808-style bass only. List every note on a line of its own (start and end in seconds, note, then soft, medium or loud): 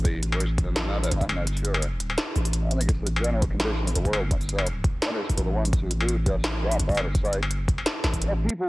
0.05 1.10 A1 loud
1.12 2.17 G1 loud
2.36 2.88 A1 loud
2.89 3.94 A1 loud
3.95 5.01 G1 loud
5.37 5.72 A1 loud
5.73 6.78 A1 loud
6.79 7.54 G1 medium
7.54 7.85 F#1 medium
8.04 8.50 A1 loud